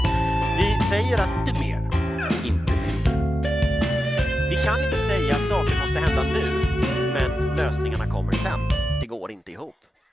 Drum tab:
HH |x-x-x-x-x-x-x-o-|x-x-x-x-x-x-x-x-|x-x-x-x-x-x-x-x-|
SD |----o-------o--o|----o-------o---|----o-------o---|
BD |o--o--o-------o-|o--o--o-------o-|o--o--o-------o-|